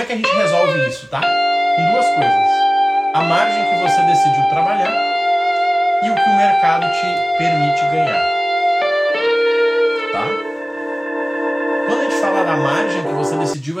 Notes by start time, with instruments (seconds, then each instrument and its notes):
0.24 lead electric guitar D5
0.70 lead electric guitar C5
1.20 tonewheel organ D4 F4 G4 A4 B4, lead electric guitar F5
2.22 lead electric guitar G5
3.21 lead electric guitar F5
3.86 lead electric guitar G5
4.86 lead electric guitar F5
5.15 tonewheel organ F4 G4 A4 B4 F5
6.17 lead electric guitar G5
6.82 lead electric guitar F5
8.07 lead electric guitar E5
8.14 lead electric guitar F5
8.82 lead electric guitar D5
9.08 tonewheel organ D4 E4 A#4 C5 A5
9.14 lead electric guitar A#4
9.96 lead electric guitar A4
13.04 tonewheel organ D4 F4 G4 A4 B4